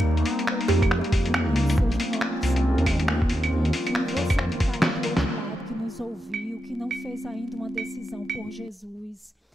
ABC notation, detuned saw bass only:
X:1
M:4/4
L:1/16
Q:"Swing 16ths" 1/4=138
K:Ebmix
V:1 name="Detuned saw bass" clef=bass
E,,2 z4 F,,3 z F,,3 D,,3 | B,,,2 z4 C,,3 E,,6- E,, | E,,2 z4 F,,3 z6 D,, | z16 |
z16 |]